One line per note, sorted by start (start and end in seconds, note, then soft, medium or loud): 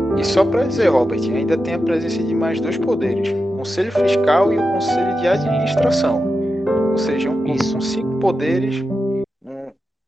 0.00 0.10 D2 soft
0.00 0.16 A3 soft
0.00 0.16 C4 soft
0.00 0.16 E4 soft
0.00 0.12 A4 medium
0.00 0.15 D5 medium
0.10 3.02 G2 soft
0.10 2.57 G4 soft
0.35 0.75 E4 soft
0.61 1.00 B3 soft
0.84 1.24 E4 soft
1.10 1.49 A3 soft
1.33 1.74 E4 soft
1.57 1.98 B3 soft
1.82 2.23 E4 soft
2.07 2.47 A3 soft
2.32 2.72 E4 soft
2.56 2.96 B3 soft
2.79 3.05 E4 soft
3.03 5.74 G2 soft
3.51 4.26 G3 soft
3.95 4.71 B3 soft
3.95 4.55 G4 soft
3.95 4.54 B4 soft
3.95 4.58 D5 medium
4.45 5.17 E4 soft
4.58 4.89 G5 medium
4.88 5.62 B3 soft
4.88 5.49 F#5 medium
5.33 5.79 D3 soft
5.46 5.78 E5 medium
5.77 8.42 F2 soft
5.77 6.67 D5 medium
6.23 6.94 G3 soft
6.67 7.39 A3 soft
6.67 7.97 G4 soft
6.67 7.97 A4 soft
6.67 8.01 C5 medium
7.12 7.83 C4 soft
7.55 8.28 A3 soft
8.02 8.45 C3 soft
8.46 9.24 C3 soft
8.90 9.24 G3 soft